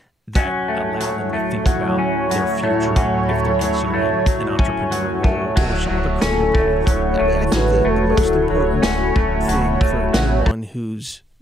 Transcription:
0.35 5.53 D2 medium
0.35 5.53 A2 medium
0.35 1.00 F#3 medium
0.35 5.53 F#3 medium
0.35 1.98 C#4 medium
0.35 5.53 E4 medium
0.35 5.53 C#5 medium
0.35 kick medium
0.35 closed hi-hat soft
0.68 1.33 A3 soft
1.00 1.65 F#3 soft
1.00 closed hi-hat medium
1.33 2.63 A3 soft
1.66 2.30 F#3 medium
1.66 kick medium
1.66 closed hi-hat soft
1.98 2.96 C#4 soft
2.30 2.96 F#3 soft
2.30 closed hi-hat medium
2.63 3.28 A3 medium
2.96 3.61 F#3 medium
2.96 4.58 C#4 medium
2.96 kick medium
2.96 closed hi-hat soft
3.29 3.93 A3 soft
3.61 4.26 F#3 soft
3.61 closed hi-hat medium
3.94 5.23 A3 medium
4.26 4.91 F#3 medium
4.26 kick medium
4.26 closed hi-hat soft
4.59 6.21 C#4 medium
4.59 kick medium
4.91 5.55 F#3 medium
4.91 closed hi-hat medium
5.23 6.53 A3 soft
5.23 kick medium
5.56 5.85 D1 medium
5.56 10.51 D3 medium
5.56 5.88 F#3 medium
5.56 10.51 A3 medium
5.56 10.51 E4 medium
5.56 10.51 F#4 medium
5.56 10.51 C#5 medium
5.56 kick medium
5.56 crash medium
5.89 6.18 D1 medium
5.89 6.85 F#3 soft
6.21 6.50 D1 medium
6.21 8.81 C#4 medium
6.21 6.91 A4 medium
6.21 snare medium
6.21 closed hi-hat medium
6.54 6.83 D1 medium
6.54 7.18 A3 medium
6.54 kick medium
6.86 7.16 D1 medium
6.86 7.51 F#3 medium
6.86 7.57 C#5 loud
6.86 kick medium
6.86 closed hi-hat medium
7.19 7.48 D1 loud
7.19 7.84 A3 medium
7.52 7.81 A1 medium
7.52 8.16 F#3 soft
7.52 7.89 B4 loud
7.52 snare medium
7.52 closed hi-hat medium
7.85 8.14 E1 medium
7.85 9.15 A3 medium
7.85 9.17 A4 medium
8.17 8.46 D1 loud
8.17 8.49 F#3 medium
8.17 kick medium
8.17 closed hi-hat soft
8.50 8.79 D1 medium
8.50 9.47 F#3 soft
8.82 9.11 D1 medium
8.82 10.51 C#4 medium
8.82 snare medium
8.82 closed hi-hat medium
9.16 9.44 D1 medium
9.16 9.80 A3 soft
9.16 kick medium
9.48 9.76 D1 medium
9.48 10.12 F#3 medium
9.48 closed hi-hat medium
9.81 10.09 D1 medium
9.81 10.45 A3 soft
9.81 kick medium
10.13 10.42 A1 medium
10.13 10.51 F#3 medium
10.13 snare medium
10.13 closed hi-hat medium
10.46 10.51 F#1 medium
10.46 10.51 A3 medium
10.46 kick medium

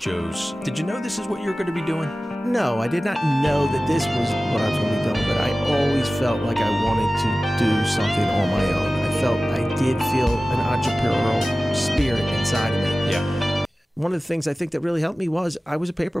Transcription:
0.05 0.61 G3 soft
0.05 1.74 A3 soft
0.05 1.74 D#4 soft
0.05 1.74 C5 soft
0.34 1.16 C4 soft
0.62 1.74 G3 soft
0.90 1.75 D#4 soft
1.18 1.75 C4 soft
1.48 1.76 A4 soft
1.75 2.30 G3 soft
1.75 3.44 G3 soft
1.75 3.44 D4 soft
1.75 3.44 A#4 soft
2.03 2.86 A#3 soft
2.31 3.43 G3 soft
2.59 3.44 D4 soft
2.87 3.45 A#3 soft
3.16 3.45 G4 soft
3.16 4.04 A5 medium
3.44 5.12 G1 soft
3.44 5.14 C3 soft
3.44 4.86 G3 soft
3.44 5.15 A3 soft
3.44 5.14 D#4 soft
3.44 4.02 C5 medium
3.74 4.58 C4 soft
4.01 5.16 A4 soft
4.01 4.29 D5 soft
4.01 4.57 F5 medium
4.29 5.16 D#4 soft
4.29 4.57 C5 soft
4.58 5.16 C4 soft
4.58 5.11 D#5 medium
4.58 5.15 D#5 soft
4.87 5.14 G3 soft
5.15 6.83 G1 soft
5.15 8.54 D3 soft
5.15 6.58 G3 soft
5.15 8.54 A#3 soft
5.15 8.55 G4 soft
5.15 5.45 A#4 medium
5.15 6.25 D5 medium
5.42 6.29 A#3 soft
5.42 5.72 C5 soft
5.71 7.18 G4 soft
5.71 6.29 A#4 medium
6.02 7.14 D4 soft
6.28 6.87 A#3 soft
6.28 6.56 C5 soft
6.57 6.86 G3 soft
6.57 7.43 D5 soft
6.57 7.43 A#5 medium
6.87 8.54 G1 medium
6.87 8.29 G3 soft
6.87 7.44 A#4 medium
7.15 7.98 F4 medium
7.43 7.72 C5 medium
7.43 8.57 D5 medium
7.43 7.96 G5 medium
7.71 8.57 G4 soft
7.71 8.00 A#4 soft
7.99 8.57 F4 soft
7.99 8.57 D5 medium
7.99 8.46 F5 medium
8.29 8.57 A#3 soft
8.46 8.59 D#5 medium
8.57 10.25 G1 medium
8.57 10.27 D#3 soft
8.57 10.00 G3 soft
8.57 10.27 C4 soft
8.57 11.96 D#4 medium
8.57 8.85 A#4 medium
8.57 9.68 D#5 medium
8.84 9.70 D#4 medium
8.84 9.17 C5 soft
9.14 9.71 A#4 medium
9.43 10.28 G4 soft
9.70 10.28 D#4 soft
9.70 9.99 C5 medium
9.99 10.28 C4 medium
9.99 10.27 D5 soft
9.99 10.88 A5 medium
10.27 11.95 G1 medium
10.27 11.98 C3 soft
10.27 11.70 G3 soft
10.27 11.98 A3 soft
10.27 10.84 C5 medium
10.27 kick medium
10.27 closed hi-hat soft
10.57 11.41 C4 soft
10.84 11.99 A4 medium
10.84 11.12 D5 medium
10.84 11.45 F5 medium
10.84 closed hi-hat soft
11.12 11.99 D#4 soft
11.12 11.41 C5 medium
11.41 11.99 C4 soft
11.41 11.99 D#5 medium
11.41 12.00 D#5 medium
11.41 closed hi-hat soft
11.71 11.99 G3 medium
11.98 13.65 G1 medium
11.98 13.65 G2 soft
11.98 13.65 D3 soft
11.98 13.65 A#3 soft
11.98 13.65 G4 medium
11.98 12.30 A#4 medium
11.98 13.10 D5 medium
11.98 kick medium
11.98 closed hi-hat soft
12.27 13.11 A#3 medium
12.27 12.56 C5 medium
12.55 13.65 G4 medium
12.55 13.12 A#4 medium
12.55 closed hi-hat soft
12.85 13.65 D4 soft
13.12 13.65 A#3 soft
13.12 13.40 C5 medium
13.12 closed hi-hat soft
13.41 13.65 G3 medium
13.41 13.65 D5 medium

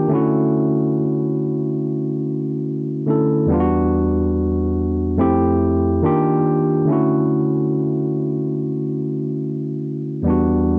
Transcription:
0.00 0.10 D#3 medium
0.00 0.11 A#3 medium
0.00 0.11 D4 medium
0.00 0.12 F4 medium
0.00 0.12 G4 medium
0.08 3.01 D3 medium
0.08 3.02 A3 medium
0.08 3.03 C#4 medium
0.13 3.04 E4 medium
0.13 3.05 F#4 medium
3.06 3.49 D3 medium
3.06 3.49 A3 soft
3.06 3.50 C#4 soft
3.06 3.50 E4 soft
3.06 3.51 A4 medium
3.46 5.13 E2 medium
3.46 5.14 G3 medium
3.46 5.15 B3 medium
3.52 5.16 D4 medium
3.52 3.59 F4 medium
3.60 5.20 F#4 medium
5.17 6.02 F2 medium
5.17 6.02 A3 medium
5.17 6.03 C4 medium
5.17 6.03 E4 medium
5.17 6.04 G4 medium
6.02 6.87 D#3 medium
6.02 6.87 A#3 medium
6.02 6.88 D4 medium
6.02 6.88 F4 medium
6.02 6.88 G4 medium
6.85 10.20 D3 medium
6.85 10.21 A3 medium
6.89 10.22 C#4 medium
6.89 10.23 E4 medium
6.89 10.24 F#4 medium
10.22 10.78 E2 medium
10.22 10.78 G3 medium
10.22 10.78 B3 medium
10.28 10.78 D4 medium
10.28 10.69 F#4 medium

